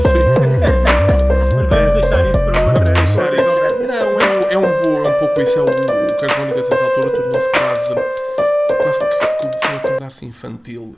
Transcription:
<<
  \new Staff \with { instrumentName = "Grand piano" } { \time 4/4 \key f \dorian \tempo 4 = 144 c''8. b'16 b'8 c''8 d''4 c''4 | d''8. c''16 c''8 d''8 ees''4. c''8 | c''8. b'16 b'8 c''8 d''4 c''4 | d''8. b'16 b'8 c''8 d''4. b'8 |
c''8. b'16 b'8 c''8 d''4 c''4 | d''8. c''16 c''8 d''8 ees''4. c''8 | }
  \new Staff \with { instrumentName = "808-style bass" } { \clef bass \time 4/4 \key f \dorian c,8 c16 c8 ees,16 b,,8. g,16 c,4 c16 c,16 | f,,4 f,16 f,,16 f,,8. c16 f,8. aes,16 r8 | r1 | r1 |
r1 | r1 | }
  \new DrumStaff \with { instrumentName = "Drums" } \drummode { \time 4/4 hh8. hh16 r8 hh8 <hc hh>8 hh16 hh16 r8 hh8 | hh8. hh16 r8 hh8 <hc hh>8 hh16 hh16 hc16 hh8. | hh8. hh16 r8 hh8 <hc hh>8 hh16 hh16 r8 hh8 | hh8. hh16 r8 hh32 hh32 hh32 hh32 hh8 hh16 hh16 hc16 hh8. |
hh8. hh16 r8 hh8 <hc hh>8 hh16 hh16 r8 hh8 | hh8. hh16 r8 hh8 <hc hh>8 hh16 hh16 hc16 hh8. | }
>>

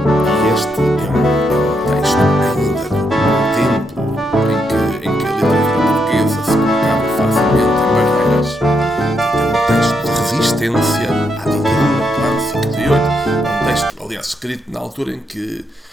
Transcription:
<<
  \new Staff \with { instrumentName = "Bandoneon" } { \time 3/4 \key d \major \tempo 4 = 168 << { d'8 a'4 fis'8 fis'8 e'8 | fis'16 e'8. d'4 r8 g'8~ | g'8 g'8 fis'8 e'16 fis'16 g'8 a'8~ | a'4. r4 d'8 |
e'8 a'8 g'8 fis'8 fis'8 g'8 | gis'16 a'8. b'4 r8 d'8 | e'8 a'4 fis'8. e'16 d'8~ | d'2~ d'8 d''8 |
\key d \minor d''8 f''8 g''8 a''4 f''8~ | f''8 e''8 d''4. r8 | b''8 gis''8 fis''8 e''8 ees''8 cis''8~ | cis''8 cis''4 e''8 a''8 e''8 |
d''8 f''8 g''8 a''4 g''8 | } \\ { <fis a>8 <d' fis'>4. r4 | <a b>16 <a b>8. <fis a>4. <b d'>8~ | <b d'>4 r4. <cis' e'>8~ | <cis' e'>4. r4. |
<a cis'>4. r4. | <b d'>16 <d' e'>8. <d' e'>4. r8 | <a cis'>8 <cis' e'>4 <a cis'>4 <fis b>8~ | <fis b>2~ <fis b>8 r8 |
<f' a'>4. <d'' f''>4 <bes' d''>8~ | <bes' d''>4 <f' bes'>4. r8 | <e'' gis''>4. r4 <e' a'>8~ | <e' a'>8 <e' a'>4. r4 |
<f' a'>4. <d'' f''>4. | } >> }
  \new Staff \with { instrumentName = "Grand piano" } { \clef bass \time 3/4 \key d \major <d, d fis a d' a'>8 r8 <a,, a, fis a d' a'>8 r8 <d, d fis a d' a'>8 r32 b,,32 c,32 cis,32 | <d, d a b fis'>8 r8 <d, d a b fis'>8 r8 <d, d a b fis'>8 r32 e,32 f,32 fis,32 | <g,, g, d g b g'>8 r8 <d, d g b g'>8 r8 <g,, g, d g b g'>8 r32 fis,,32 g,,32 gis,,32 | <a,, a, cis g a e'>8 r8 <e,, e, cis g a e'>8 r8 <a,, a, cis g a e'>8 r8 |
<a,, a, cis e a e'>8 r8 <e,, e, cis e a e'>8 r8 <a,, a, cis e a e'>8 r8 | <gis,, gis, d gis b e'>8 r8 <gis,, gis, d gis b e'>8 r8 <gis,, gis, d gis b e'>8 r8 | <a,, a, cis e a e'>8 r8 <e,, e, cis e a e'>8 r8 <a,, a, cis e a e'>8 r32 b,,32 c,32 cis,32 | <d, d a b fis'>8 r8 <a,, a, d a b fis'>8 r8 <d, d a b fis'>8 r8 |
\key d \minor <d, d f a f'>8 r8 <a,, a, d f a f'>8 r8 <d, d f a f'>8 r8 | <bes,, bes, d f bes f'>8 r8 <f,, f, d f bes f'>8 r8 <bes,, bes, d f bes f'>8 r8 | <gis,, gis, e gis b gis'>8 r8 <gis,, gis, e gis b gis'>8 r8 <gis,, gis, e gis b gis'>8 r32 fis,,32 g,,32 gis,,32 | <a,, a, cis e a e'>8 r8 <e,, e, cis e a e'>8 r8 <a,, a, cis e a e'>8 r32 b,,32 c,32 cis,32 |
<d, d f a f'>8 r8 <a,, a, d f a f'>8 r8 <d, d f a f'>8 r8 | }
>>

